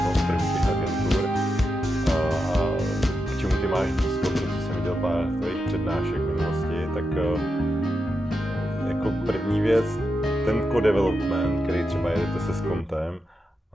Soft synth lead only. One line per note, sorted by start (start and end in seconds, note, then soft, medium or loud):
0.00 0.16 G#5 loud
0.17 0.42 G#5 loud
0.41 2.32 G5 loud
4.94 5.44 C4 medium
5.43 5.94 D#4 medium
5.92 6.17 F4 medium
6.16 6.87 G4 medium
6.88 7.38 D#4 medium
7.36 7.87 C#4 medium
7.86 8.21 C4 medium
8.80 9.22 C4 medium
9.21 9.30 F4 medium
9.29 9.78 D#4 medium
9.77 10.02 F4 medium
10.00 10.75 G#4 loud
10.74 10.99 E4 medium
10.98 11.21 D#4 medium
11.22 11.71 C#4 medium
11.70 12.05 C4 medium
12.64 12.75 G4 loud